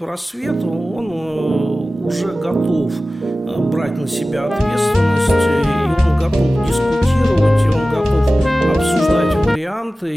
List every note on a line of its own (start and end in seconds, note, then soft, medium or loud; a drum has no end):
0.42 1.45 A#2 soft
0.42 1.46 F3 soft
0.42 1.33 G#3 soft
0.42 1.48 C4 soft
0.47 1.49 D#4 soft
1.34 1.47 G#3 soft
1.34 1.49 A#3 soft
1.34 1.49 D4 soft
1.34 1.49 F4 soft
1.46 2.48 A#2 soft
1.46 2.02 F3 soft
1.46 2.51 G#3 soft
1.46 2.52 C4 soft
1.51 2.54 D#4 medium
2.01 2.50 F3 soft
2.01 2.25 F4 soft
2.05 2.53 A#3 soft
2.05 2.54 D4 soft
2.18 2.44 G#4 soft
2.35 2.59 A#4 medium
2.50 3.52 A#2 medium
2.50 3.53 F3 medium
2.50 3.19 G#3 medium
2.50 3.56 C4 medium
2.55 3.57 D#4 medium
3.20 3.55 G#3 soft
3.20 3.56 A#3 soft
3.20 3.57 D4 soft
3.20 3.57 F4 soft
3.54 4.59 A#2 medium
3.54 4.59 F3 soft
3.54 4.09 G#3 soft
3.54 4.61 C4 soft
3.59 4.61 D#4 medium
4.08 4.59 G#3 soft
4.08 4.60 A#3 soft
4.08 4.12 F4 soft
4.13 4.60 D4 soft
4.13 4.61 F4 soft
4.13 4.28 G#4 soft
4.25 4.40 A#4 soft
4.34 4.48 C5 soft
4.43 4.54 D5 medium
4.47 4.61 G3 medium
4.47 4.62 G4 medium
4.47 4.63 D#5 medium
4.59 4.93 A#2 medium
4.59 4.94 G#3 medium
4.59 4.96 G#4 medium
4.59 ride soft
4.93 5.27 G2 medium
4.93 5.27 A#3 medium
4.93 5.28 A#4 medium
4.93 hi-hat pedal medium
4.93 ride medium
5.16 ride soft
5.27 5.62 F2 medium
5.27 5.80 D3 medium
5.27 5.80 G#3 medium
5.27 5.64 A#3 medium
5.27 5.80 G4 medium
5.27 5.65 A#4 medium
5.27 5.81 C5 medium
5.27 5.81 D#5 medium
5.27 ride medium
5.63 5.97 D#2 medium
5.63 5.86 G#3 medium
5.63 5.88 G#4 medium
5.63 ride soft
5.85 6.20 F3 medium
5.85 6.20 F4 medium
5.98 6.31 D2 medium
5.98 hi-hat pedal medium
5.98 ride soft
6.20 ride soft
6.32 6.66 C2 medium
6.32 6.84 G3 medium
6.32 6.84 C4 medium
6.32 6.84 F4 medium
6.32 6.84 A#4 medium
6.32 6.85 D5 medium
6.32 hi-hat pedal soft
6.32 ride medium
6.56 6.70 G#3 medium
6.56 6.72 G#4 medium
6.67 6.87 A#1 medium
6.67 7.05 A#3 medium
6.67 7.07 A#4 medium
6.67 ride soft
6.79 snare soft
6.89 muted upright bass stroke soft
6.89 snare soft
7.02 7.35 F1 medium
7.02 7.37 C4 medium
7.02 7.38 C5 medium
7.02 hi-hat pedal medium
7.02 ride medium
7.24 snare soft
7.24 ride soft
7.36 7.69 G#1 medium
7.36 7.88 D3 soft
7.36 7.88 G#3 soft
7.36 7.74 C4 medium
7.36 7.88 G4 soft
7.36 7.88 C5 soft
7.36 7.89 D#5 soft
7.36 ride soft
7.40 7.77 C5 medium
7.71 8.04 A#1 medium
7.71 7.96 A#3 medium
7.71 ride medium
7.75 7.98 A#4 medium
7.95 8.28 G#3 medium
7.95 8.29 G#4 medium
8.04 8.38 C2 medium
8.04 ride medium
8.26 8.38 G#3 medium
8.26 8.38 D4 medium
8.26 8.38 G4 medium
8.26 8.39 C5 medium
8.26 8.39 D#5 medium
8.26 ride medium
8.39 8.73 D2 medium
8.39 8.77 C4 medium
8.39 hi-hat pedal medium
8.44 8.79 C5 loud
8.61 9.06 F3 medium
8.61 9.06 A#3 medium
8.61 9.06 D#4 medium
8.61 9.06 G#4 medium
8.61 9.06 A#4 medium
8.61 ride soft
8.74 9.08 D#2 medium
8.74 8.99 F4 medium
8.74 9.01 F5 medium
8.74 ride medium
8.96 9.33 D#4 medium
8.96 9.36 D#5 medium
8.96 snare medium
8.96 ride medium
9.08 9.42 F2 medium
9.08 9.55 F3 medium
9.08 9.55 A#3 medium
9.08 9.55 D#4 medium
9.08 9.55 G#4 medium
9.08 9.55 C5 medium
9.08 hi-hat pedal medium
9.30 9.44 G#3 medium
9.30 9.45 G#4 medium
9.30 kick soft
9.42 9.54 G#2 medium
9.42 9.54 A#3 medium
9.42 ride medium
9.47 9.55 A#4 medium